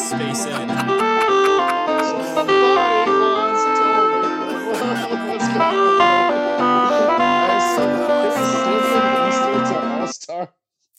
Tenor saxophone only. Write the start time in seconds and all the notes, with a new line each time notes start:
0.88 G4
1.00 A4
1.28 G4
1.58 F4
1.87 D#4
2.37 D#4
2.48 G4
2.76 F4
3.06 G4
3.35 A4
5.59 E4
5.71 G4
6.00 F4
6.30 D4
6.60 B3
6.90 D4
7.09 E4
7.19 F4
7.49 F4
7.78 D4
7.97 D4
8.08 D4
8.37 C4